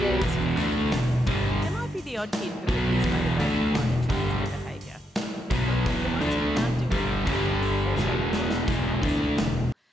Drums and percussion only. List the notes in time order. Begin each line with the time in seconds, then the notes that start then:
0.22 kick, open hi-hat
0.57 open hi-hat
0.92 snare, open hi-hat
1.27 kick, open hi-hat
1.62 open hi-hat
1.98 open hi-hat
2.16 snare
2.33 snare, open hi-hat
2.69 kick, open hi-hat
3.04 kick, open hi-hat
3.40 open hi-hat
3.75 snare, open hi-hat
4.10 kick, open hi-hat
4.46 open hi-hat
4.81 open hi-hat
5.16 snare, open hi-hat
5.51 kick, open hi-hat
5.86 kick, open hi-hat
6.21 open hi-hat
6.56 snare, open hi-hat
6.92 kick, open hi-hat
7.27 kick, open hi-hat
7.63 open hi-hat
7.98 snare
8.33 snare
8.51 snare
8.68 kick, open hi-hat
9.03 kick, open hi-hat
9.38 snare, open hi-hat